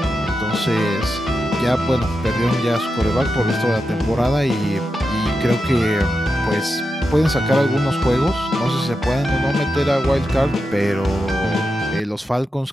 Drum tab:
HH |oooooooo|oooooooo|oooooooo|oooooooo|
SD |--o---o-|--o---o-|--o--oo-|--o--oo-|
BD |oo--oo--|oo--oo--|oo--oo--|oo--oo--|

HH |oooooooo|oooooooo|
SD |--o---o-|--o---o-|
BD |oo--oo--|oo--oo--|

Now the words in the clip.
Entonces, ya, bueno, perdieron ya su coreback por el resto de la temporada y, y creo que, pues, pueden sacar algunos juegos. No sé si se pueden o no meter a Wild Card, pero eh, los Falcons